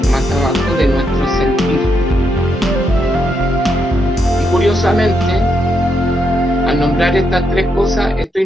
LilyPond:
<<
  \new Staff \with { instrumentName = "Soft synth lead" } { \time 4/4 \key f \major \tempo 4 = 116 r4 d''16 c''8. a'16 g'8. a'8. r16 | r4 d''16 c''16 e''8 f''4. r8 | f''1~ | f''1 | }
  \new Staff \with { instrumentName = "Analog polysynth" } { \time 4/4 \key f \major <c' f' g'>1~ | <c' f' g'>1 | <c' f' a'>1~ | <c' f' a'>1 | }
  \new Staff \with { instrumentName = "String machine" } { \clef bass \time 4/4 \key f \major <c f g f'>1~ | <c f g f'>1 | <c f a f'>1~ | <c f a f'>1 | }
  \new Staff \with { instrumentName = "Analog synth bass" } { \clef bass \time 4/4 \key f \major f,,8 f,,8 f,,8 f,,8 f,,8 f,,8 f,,8 g,,8 | f,,8 f,,8 f,,8 f,,8 f,,8 f,,8 f,,8 g,,8 | f,,1~ | f,,1 | }
  \new DrumStaff \with { instrumentName = "Drums" } \drummode { \time 4/4 <cymc bd>4 sn8 bd8 r4 sn8 bd8 | bd4 sn8 bd8 r4 sn8 bd8 | <cymc bd>4 r4 sn16 bd8. r4 | r4 r4 r4 r4 | }
>>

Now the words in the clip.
más abajo de nuestro sentir. Y curiosamente, Al nombrar estas tres cosas, estoy